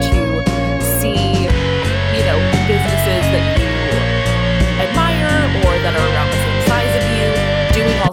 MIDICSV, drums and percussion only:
0, 0, Header, 1, 2, 480
1, 0, Start_track
1, 0, Tempo, 689655
1, 1041, Time_signature, 6, 3, 24, 8
1, 5631, End_track
2, 0, Start_track
2, 0, Title_t, "Drums"
2, 82, Note_on_c, 9, 42, 55
2, 83, Note_on_c, 9, 36, 70
2, 152, Note_off_c, 9, 36, 0
2, 152, Note_off_c, 9, 42, 0
2, 321, Note_on_c, 9, 42, 70
2, 326, Note_on_c, 9, 38, 99
2, 391, Note_off_c, 9, 42, 0
2, 396, Note_off_c, 9, 38, 0
2, 560, Note_on_c, 9, 42, 59
2, 629, Note_off_c, 9, 42, 0
2, 807, Note_on_c, 9, 38, 48
2, 876, Note_off_c, 9, 38, 0
2, 927, Note_on_c, 9, 38, 66
2, 997, Note_off_c, 9, 38, 0
2, 1042, Note_on_c, 9, 36, 97
2, 1042, Note_on_c, 9, 49, 81
2, 1111, Note_off_c, 9, 49, 0
2, 1112, Note_off_c, 9, 36, 0
2, 1284, Note_on_c, 9, 42, 58
2, 1354, Note_off_c, 9, 42, 0
2, 1522, Note_on_c, 9, 42, 61
2, 1592, Note_off_c, 9, 42, 0
2, 1761, Note_on_c, 9, 42, 72
2, 1765, Note_on_c, 9, 38, 98
2, 1830, Note_off_c, 9, 42, 0
2, 1835, Note_off_c, 9, 38, 0
2, 2006, Note_on_c, 9, 42, 61
2, 2075, Note_off_c, 9, 42, 0
2, 2245, Note_on_c, 9, 42, 52
2, 2315, Note_off_c, 9, 42, 0
2, 2484, Note_on_c, 9, 36, 96
2, 2485, Note_on_c, 9, 42, 62
2, 2553, Note_off_c, 9, 36, 0
2, 2555, Note_off_c, 9, 42, 0
2, 2725, Note_on_c, 9, 42, 53
2, 2795, Note_off_c, 9, 42, 0
2, 2963, Note_on_c, 9, 42, 60
2, 3033, Note_off_c, 9, 42, 0
2, 3202, Note_on_c, 9, 36, 73
2, 3203, Note_on_c, 9, 42, 77
2, 3208, Note_on_c, 9, 38, 97
2, 3272, Note_off_c, 9, 36, 0
2, 3272, Note_off_c, 9, 42, 0
2, 3277, Note_off_c, 9, 38, 0
2, 3440, Note_on_c, 9, 42, 59
2, 3509, Note_off_c, 9, 42, 0
2, 3681, Note_on_c, 9, 42, 54
2, 3751, Note_off_c, 9, 42, 0
2, 3916, Note_on_c, 9, 42, 71
2, 3920, Note_on_c, 9, 36, 93
2, 3986, Note_off_c, 9, 42, 0
2, 3990, Note_off_c, 9, 36, 0
2, 4159, Note_on_c, 9, 42, 53
2, 4228, Note_off_c, 9, 42, 0
2, 4399, Note_on_c, 9, 42, 63
2, 4469, Note_off_c, 9, 42, 0
2, 4638, Note_on_c, 9, 42, 81
2, 4643, Note_on_c, 9, 38, 101
2, 4707, Note_off_c, 9, 42, 0
2, 4712, Note_off_c, 9, 38, 0
2, 4877, Note_on_c, 9, 42, 62
2, 4946, Note_off_c, 9, 42, 0
2, 5119, Note_on_c, 9, 42, 59
2, 5188, Note_off_c, 9, 42, 0
2, 5357, Note_on_c, 9, 48, 49
2, 5359, Note_on_c, 9, 36, 103
2, 5427, Note_off_c, 9, 48, 0
2, 5428, Note_off_c, 9, 36, 0
2, 5482, Note_on_c, 9, 38, 56
2, 5551, Note_off_c, 9, 38, 0
2, 5598, Note_on_c, 9, 48, 65
2, 5631, Note_off_c, 9, 48, 0
2, 5631, End_track
0, 0, End_of_file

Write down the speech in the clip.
to see, you know, businesses that you admire or that are around the same size of you doing all